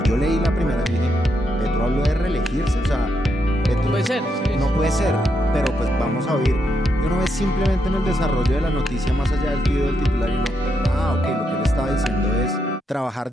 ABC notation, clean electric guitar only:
X:1
M:4/4
L:1/16
Q:"Swing 16ths" 1/4=75
K:Em
V:1 name="Clean electric guitar"
[E,G,DF] G, D G, D F D G, [E,F] G, D G, D F D G, | [A,,D] G, B, G, B, D B, G, [A,,D] G, B, G, B, D D, A, | [D,F] A, C A, C F C A, [D,F] A, C A, C F C A, | [E,F] G, D G, D F D G, [E,F] G, D G, D F D G, |]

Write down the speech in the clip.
yo leí la primera, yo dije, Petro habló de reelegirse, o sea, Petro... No puede ser, sí. No puede ser, pero pues vamos a oír. Y uno ve simplemente en el desarrollo de la noticia, más allá del tuit del titular, y uno, ah, ok, lo que él estaba diciendo es, trabajar